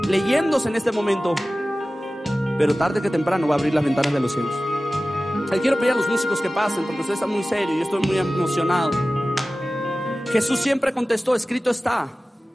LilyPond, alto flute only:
\new Staff \with { instrumentName = "Alto flute" } { \time 6/8 \key des \lydian \tempo 4. = 45 g'8 r8 f'8 g'8 c''8 bes'8~ | bes'4 r8 aes'4. | bes'2 r4 | aes'4. c''4 bes'8 | }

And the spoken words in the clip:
leyéndose en este momento. Pero tarde que temprano va a abrir las ventanas de los cielos. Y quiero pedir a los músicos que pasen porque usted está muy serio y yo estoy muy emocionado. Jesús siempre contestó, escrito está.